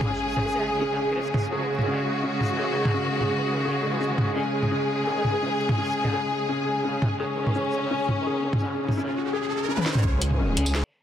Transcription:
Already playing: C#3 G#3 C#4 G#4
0.01 mid tom
0.10 C#4
0.37 mid tom
0.45 G#4
0.81 C#4
1.16 C#4
1.34 mid tom
1.52 F#4 G#4
1.79 mid tom
1.87 C#4
2.23 C#4
2.41 mid tom
2.58 G#4
2.85 mid tom
2.94 C#4
3.21 mid tom
3.29 C#4
3.65 G#4
3.83 G#4
4.00 C#4
4.18 mid tom
4.36 C#4 G#4
4.63 mid tom
4.71 C#4
5.07 G#4
5.24 mid tom
5.42 C#4
5.69 mid tom
5.78 C#4
6.05 mid tom
6.13 G#4
6.49 C#4
6.84 C#4
7.02 mid tom
7.20 C#4 G#4, riser
7.47 mid tom
7.55 C#4
7.91 C#4
8.08 mid tom
8.26 G#4
8.53 mid tom
8.62 C#4
8.88 mid tom
8.97 C#4
9.33 G#4
9.68 C#4
9.77 high tom
9.86 C#4, snare
9.95 mid tom
10.04 C#2 C#3 G#3 C#4 G#4, kick
10.22 closed hi-hat
10.31 mid tom
10.39 C#4
10.57 C#2, closed hi-hat
10.66 tambourine
10.75 G#4, snare

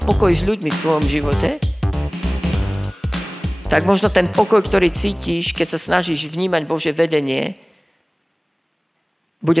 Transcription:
0.01 D2, closed hi-hat
0.11 G1, kick, closed hi-hat, tambourine
0.31 closed hi-hat
0.41 closed hi-hat
0.61 closed hi-hat
0.71 snare, clap, closed hi-hat, tambourine
0.92 closed hi-hat
1.02 G1, kick, snare, open hi-hat, tambourine
1.22 G1, closed hi-hat
1.32 G2, kick, closed hi-hat, tambourine
1.52 closed hi-hat
1.62 G2, kick, closed hi-hat, tambourine
1.83 G2, kick, closed hi-hat
1.93 D2, snare, closed hi-hat
2.13 snare, closed hi-hat
2.23 C2, snare, open hi-hat
2.44 D2, snare, closed hi-hat
2.53 G1, kick, closed hi-hat, crash, tambourine
2.74 closed hi-hat
2.84 closed hi-hat
3.04 kick, closed hi-hat
3.14 snare, clap, closed hi-hat, tambourine
3.34 closed hi-hat
3.44 G1, kick, snare, closed hi-hat, tambourine
3.64 G1, closed hi-hat
3.75 G2, closed hi-hat, tambourine
3.95 closed hi-hat
4.05 G2, kick, closed hi-hat, tambourine
4.25 G2, closed hi-hat
4.35 snare, clap, closed hi-hat, tambourine
4.56 closed hi-hat
4.65 G1, kick, closed hi-hat, tambourine
4.86 G1, closed hi-hat
4.96 C2, kick, closed hi-hat
5.16 closed hi-hat
5.26 closed hi-hat
5.46 kick, closed hi-hat
5.56 snare, clap, closed hi-hat
5.77 closed hi-hat
5.87 C2, kick, snare, closed hi-hat
6.07 C2, closed hi-hat
6.17 C3, closed hi-hat
6.38 closed hi-hat
6.47 C3, kick, closed hi-hat
6.68 C3, closed hi-hat

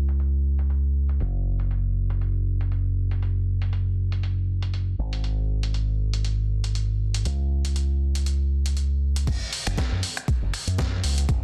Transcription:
Already playing: C#2
0.09 closed hi-hat
0.20 closed hi-hat
0.59 closed hi-hat
0.70 closed hi-hat
1.09 closed hi-hat
1.20 F#1, closed hi-hat
1.60 closed hi-hat
1.71 closed hi-hat
2.10 closed hi-hat
2.21 closed hi-hat
2.61 closed hi-hat
2.72 closed hi-hat
3.11 closed hi-hat
3.23 closed hi-hat
3.62 closed hi-hat
3.73 closed hi-hat
4.12 closed hi-hat
4.23 closed hi-hat
4.62 closed hi-hat
4.74 closed hi-hat
4.99 G#1
5.13 closed hi-hat
5.24 closed hi-hat
5.63 closed hi-hat
5.74 closed hi-hat
6.13 closed hi-hat
6.25 closed hi-hat
6.64 closed hi-hat
6.75 closed hi-hat
7.14 closed hi-hat
7.25 C#2, closed hi-hat
7.65 closed hi-hat
7.76 closed hi-hat
8.15 closed hi-hat
8.26 closed hi-hat
8.66 closed hi-hat
8.77 closed hi-hat
9.16 closed hi-hat
9.27 F#1, kick, closed hi-hat, crash
9.53 open hi-hat
9.67 F#1, finger snap, closed hi-hat
9.78 kick, snare, closed hi-hat
9.92 F#2
10.03 open hi-hat
10.17 finger snap, closed hi-hat
10.28 muted fingered electric bass stroke, kick, closed hi-hat
10.42 F#1
10.54 finger snap, open hi-hat
10.67 F#2, closed hi-hat
10.78 kick, snare, closed hi-hat
11.04 C#2, open hi-hat
11.18 closed hi-hat
11.29 F#1, kick, closed hi-hat

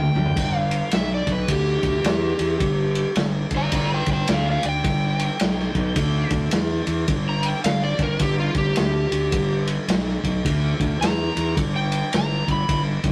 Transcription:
Already playing: G5
0.15 D2, mid tom
0.26 floor tom
0.36 G1, kick, ride, splash
0.56 F5
0.71 ride
0.91 B1 E5, snare, ride
1.14 D5
1.27 B1, kick, ride
1.32 B4
1.48 D2 G4, kick, ride
1.83 D2, kick, ride
2.04 E2, snare, ride
2.39 E2, ride
2.60 G1, kick, ride
2.95 ride
3.15 G1, snare, ride
3.51 G1, kick, ride
3.56 D5 A#5
3.72 G1 D5 A#5, kick, ride
3.93 B4 G5
4.06 G1, kick, ride
4.12 B4 G5
4.28 D2, snare, ride
4.32 D5 F5
4.50 D5 F5
4.63 D2, ride
4.69 G5
4.84 G1, kick, ride
5.19 ride
5.40 B1, snare, ride
5.59 snare
5.75 B1, kick, ride
5.96 D2, kick, ride
6.30 D2, kick, ride
6.51 E2, snare, ride
6.87 E2, ride
7.08 G1, kick, ride
7.29 A#5
7.43 G5, ride
7.64 G1 F5, snare, ride
7.84 D5
7.99 G1 A#4, kick, ride
8.19 G1 G4, kick, ride
8.40 F4
8.55 G1 G4, kick, ride
8.76 D2, snare, ride
9.12 D2, ride
9.32 G1, kick, ride
9.67 ride
9.88 B1, snare, ride
10.08 snare
10.24 B1, kick, ride
10.45 D2, kick, ride
10.80 D2, kick, ride
11.01 E2 A#5, snare, ride
11.37 E2, ride
11.57 G1, kick, ride
11.76 G5
11.92 ride
12.13 G1 A#5, snare, ride
12.48 G1 B5, kick, ride
12.69 G1, kick, ride
13.04 G1, kick, ride

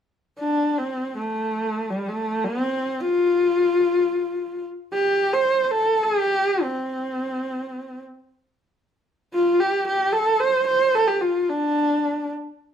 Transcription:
0.39 D4
0.79 C4
1.18 A3
1.90 G3
2.09 A3
2.45 C4
3.01 F4
4.94 G4
5.33 C5
5.64 C5
5.71 A4
6.03 G4
6.64 C4
9.34 F4
9.61 G4
9.88 G4
10.13 A4
10.40 C5
10.67 C5
10.95 A4
11.08 G4
11.21 F4
11.50 D4

